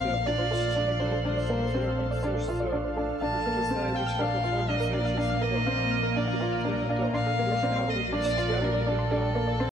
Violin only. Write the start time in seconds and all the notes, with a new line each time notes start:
Already playing: F5
0.26 D5
1.00 C5
1.24 C5
3.21 A5
3.96 G5
4.20 F5
4.69 D#5
4.94 D5
5.17 F5
5.42 D#5
6.17 D5
7.15 F5
7.90 D#5
8.15 D5
8.64 A#4
8.89 A4